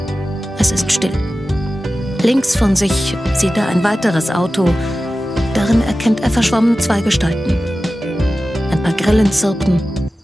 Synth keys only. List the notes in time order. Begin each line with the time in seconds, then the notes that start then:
Already playing: G2 B3 D4 G4 D5
2.55 B3 D4 G4 D5
2.89 C3 C4 E4 G4 E5
3.24 C3 C4 E4 G4 E5
4.66 C3 C4 E4 G4 E5
5.36 C3 C4 E4 G4 E5
5.72 D3 A3 D4 F4 D5
8.18 C3 G3 D4 E4 C5